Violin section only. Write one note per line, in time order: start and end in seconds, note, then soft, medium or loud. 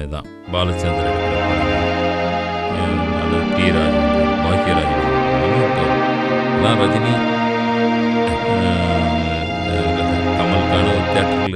0.49 3.42 G#4 soft
0.49 2.68 F5 soft
2.73 4.89 D5 soft
3.47 7.06 G4 soft
4.90 7.02 C5 soft
7.06 9.16 A#4 soft
7.06 11.47 F5 soft
9.36 11.47 G#4 soft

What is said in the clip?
இதுதான் பாலச்சந்தர் எடுக்கிற படங்கள் அல்லது டி ராஜேந்தர் பாக்யராஜ் எடுக்கிற படம். ஏன்னா இப்போ எல்லாம் ரஜினி ர- கமலுக்கான ஒரு தேட்டரில்